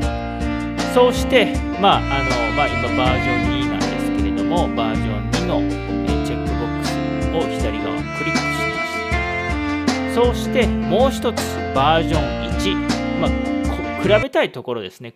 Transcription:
Already playing: A#1
0.01 A#2 F3 A#3 D4 F4, kick, shaker
0.40 F3 A#3 D4 F4, kick, shaker
0.60 shaker
0.75 A#2 F3 A#3 D4 F4
0.79 C4, snare, shaker
1.16 F2, kick, shaker
1.34 A#3 D4 F4
1.54 D4, kick, shaker
1.73 A#3 D4 F4
1.91 A#1 F3 A#3 D4 E4, shaker
2.30 A#2 F3 A#3 D4 F4, snare, shaker
2.49 A#3 D4 F4
2.67 F1 F3 A#3 D4 F4, shaker
2.86 A#3 D4 F4, shaker
3.05 G1 G2 D3 G3 A#3 D4 F4 G4, kick, shaker
3.43 G3 A#3 D4 G4, kick, shaker
3.61 snare, shaker
3.80 G2 D3 G3 A#3 D4 G4, snare, shaker
3.85 C4
4.18 D2, kick, shaker
4.22 A#3
4.37 G3 A#3 D4 G4, shaker
4.57 kick, shaker
4.77 G3 A#3 D4 G4
4.95 A#1 G3 A#3 D4 G4, kick, shaker
5.32 G2 D3 G3 A#3 D4 G4, snare, shaker
5.51 G3 A#3 D4 G4
5.69 G3 A#3 D4 G4, shaker
5.87 G3 A#3 D4 G4
6.07 D2 D3 F3 A3 E4 F4, kick, shaker
6.45 F3 A3 D4 E4 F4, kick, shaker
6.84 D3 F3 A3 C4 E4 F4, snare, shaker
7.21 A1, kick, shaker
7.40 A3 E4 F4, shaker
7.59 D4, kick, shaker
7.79 A3 E4 F4
7.97 D2 F3 A3 E4, shaker
8.16 shaker
8.35 D3 F3 A3 E4 F4, snare, shaker
8.55 A3 E4 F4
8.73 E2 F3 A3 E4 F4, shaker
8.92 A3 E4 F4, shaker
9.11 F2 C3 F3 A3 C4 F4, kick, shaker
9.49 F3 A3 C4 D4 F4, kick, shaker
9.67 snare
9.87 F2 C3 F3 A3 C4 F4, snare, shaker
10.24 C2 A3, kick, shaker
10.43 F3 A3 C4 F4, shaker
10.62 kick, shaker
10.82 F3 A3 C4 F4
10.99 F2 F3 A3 C4 F4, kick, shaker
11.37 F2 C3 F3 A3 C4 F4, snare, shaker
11.57 F3 A3 C4 F4
11.75 A#1 F3 A#3 D4 F4, shaker
11.95 A#3 D4 F4
12.13 A#2 F3 A#3 D4 F4, kick, shaker
12.51 F3 A#3 D4 F4, kick, shaker
12.89 A#2 F3 A#3 C4 D4 F4, snare, shaker
13.26 F2, kick, shaker
13.45 A#3 D4 F4, shaker
13.64 D4, kick, shaker
13.83 A#3 D4 F4
14.02 A#1 F3 A#3 D4 E4, shaker

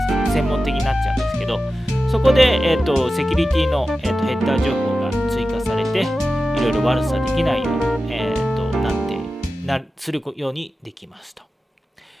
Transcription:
Already playing: F#1 F#5
0.08 G3 A#3 D4 F4 A4 G5, ride
0.25 G1 F5, kick, ride
0.46 D#5
0.65 F5
0.80 A1 G5, kick, hi-hat pedal, ride
1.17 D#5, snare, ride
1.34 A#1 D5, kick, ride
1.72 F4
1.88 C2 A4, kick, hi-hat pedal, ride
2.24 G3 A#3 D4 F4 A4 D5, ride
2.42 D2 C5, kick, ride
2.79 F4, kick
2.96 F2 A4, kick, hi-hat pedal, ride
3.33 D5, kick, ride
3.50 D2 C5, kick, ride
3.87 D4 D5, ride
4.04 F#2 A3 A4, hi-hat pedal, high tom
4.22 high tom
4.40 G3 A#3 D4 F4 A4 A#4, high tom
4.58 G2 C4 C5, kick, crash
5.11 G1 A#3 A#4, kick, hi-hat pedal, ride
5.49 ride
5.64 A1 A3 A4, kick, ride
5.84 snare
6.02 C4 C5, snare
6.18 F1 D4 D5, kick, hi-hat pedal, ride
6.56 A#3 D4 D#4 G4, snare, ride
6.70 C2 D#4 D#5, kick, ride
7.08 C4 C5
7.27 A1, kick, hi-hat pedal, ride
7.45 G1
7.63 D#1 A#3 D4 D#4 G4 A#4, ride
7.80 A#1 A#3 A#4, kick, ride
8.18 A3 A4
8.35 C2, kick, hi-hat pedal, ride
8.71 G3 A#3 D4 F4 G4 A4, ride
8.89 D2, kick, ride
9.26 muted upright bass stroke
9.43 F2, kick, hi-hat pedal, ride

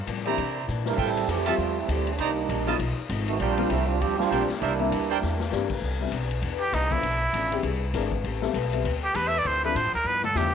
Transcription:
0.07 G2 A2 F3 A#3 C4, kick, hi-hat pedal, ride
0.26 E3 A#3 C4 D4 E4 G4 C5 D5 A#5, ride
0.37 C3 E3 A#3, kick, ride
0.42 D4
0.68 A#2 C3 E3 A#3 D4, hi-hat pedal
0.86 G3 D4 E4 A#4, snare
0.97 A2 F3 G3 A3 C4 E4 F4 A4 E5 G5, kick, crash
1.01 G4
1.17 ride
1.28 F2 E3 F3 A3 C4 E4 G4, kick, hi-hat pedal, ride
1.46 F3 G3 A3 C4 E4 F4 G4 A4 E5 A5, ride
1.58 E2 F3 A3 E4, kick
1.62 G4
1.78 G3 A3 C4 E4
1.88 D2 E3 F3 G3 A3 C4 E4 G4, kick, hi-hat pedal, ride
2.07 ride
2.14 C2 C3 D4
2.18 D#3 G3 A#3 D4 D#4 C5 D5 A#5, kick, ride
2.47 A#1 C3 D#3 A#3 D4, kick, hi-hat pedal, ride
2.67 F#3 A3 B3 D#4 F4 B4 D#5 A5
2.79 B1 B2 F3 A3 D#4, kick, ride
3.09 G#1 B2 F3 A3 D#4, kick, hi-hat pedal, ride
3.28 D#3 A3 B3 F#4, ride
3.40 A#1 A#2 G3 C4 D4 F4 A#4 C5 G5, kick, ride
3.44 D4
3.58 G3 A#3 C4 D4 F4, ride
3.69 C2 A#2 F3 G3 A3 C4 E4, kick, hi-hat pedal, ride
3.73 D4
3.88 G3 C4 D4 F4
4.00 D2 A#2 F3 G3 C4 D4 G4, kick, ride
4.04 C4 D4
4.17 G3 C4 D4 F4, snare
4.30 A#1 A#2 G3 A#3 C4 D4 G4 A#4 C5 G5, kick, hi-hat pedal, ride
4.35 D4
4.50 muted upright bass stroke, snare, ride
4.59 C2 C3 E3 G3 A#3 D4 E4 A#4 C5 E5, kick, ride
4.65 A#3 D4
4.80 G3 A#3 C4 D4 E4
4.92 D2 C3 E3 A#3 D4, kick, hi-hat pedal, ride
5.10 D4 A#4 C5 G5
5.21 E2 C3 E3 A#3, snare
5.25 D4
5.40 snare
5.51 G2 C3 E3 G3 A#3 C4 D4 G4, snare, hi-hat pedal
5.70 kick, crash
5.81 C2 C3 E3 B3 D4, kick
6.00 G3 B3 C4 D4 E4
6.11 B1 C3 E3 B3 D4, kick, hi-hat pedal, ride
6.31 ride
6.40 E2 C3 E3 B3 D4, kick, ride
6.61 G4
6.72 C2 C3 E3 B3 D4 D#4, kick, snare, hi-hat pedal, ride
6.91 F3 A3 B3 D4 E4 F4, kick, ride
7.01 B1 B2 F3 A3 D4, kick, ride
7.32 A1 B2 F3 A3 D4, kick, hi-hat pedal, ride
7.52 E3 G#3 C4 D4 G4, ride
7.62 C2 E3 C4 D4 G#4, kick, ride
7.94 G#1 E3 G#3 C4 D4 G#4 A#4, kick, snare, hi-hat pedal, ride
8.12 kick
8.24 A1 A3 C4 G4 B4, kick, ride
8.42 G3 B3 C4 E4 A4, snare
8.54 B1 A3 C4 G4 B4, kick, hi-hat pedal, ride
8.73 G3 B3 C4 E4 A4, ride
8.85 D2 A3 C4 G4 B4, kick, ride
9.04 G4
9.14 E2 A3 C4 G4 B4, kick, hi-hat pedal, ride
9.28 E5
9.38 D5
9.44 D2 D3 F3 C4 E4 C5, kick, ride
9.64 F3 C4 D4 E4 A4 B4
9.74 A2 D3 F3 C4 E4 C5, kick, hi-hat pedal, ride
9.86 F2
9.94 D2 A#4
10.04 G2 F3 B3 B4
10.09 E4
10.24 A4, mid tom
10.35 E2 G2 F3 B3 D4 E4 G4, snare, hi-hat pedal
10.39 E4

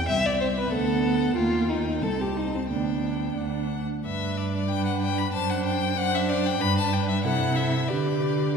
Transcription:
Already playing: E2 G5
0.08 C2 C4 E5
0.26 D5
0.41 C5
0.58 B4
0.72 D2 B3 A4 F#5
1.04 F#5
1.36 D#2 A#3 F4 G5
1.69 D#4
2.02 C2 C4 A4 A5
2.21 G4
2.37 D#4
2.55 C4
2.70 D2 B3 D4 G5
3.37 D2 D4 F#5
4.04 G2 D4 B4 E5
4.37 D5
4.69 D4 B4 G5
4.86 F#5
5.02 G5
5.18 B5
5.33 F#2 D4 C5 A5
5.50 F#5
5.66 G5
5.97 D4 C5 F#5
6.15 E5
6.29 D5
6.47 G5
6.61 G2 D4 B4 B5
6.78 A5
6.93 G5
7.09 E5
7.24 C3 E4 A4 F#5
7.56 E5
7.88 D3 G4 B4 D5

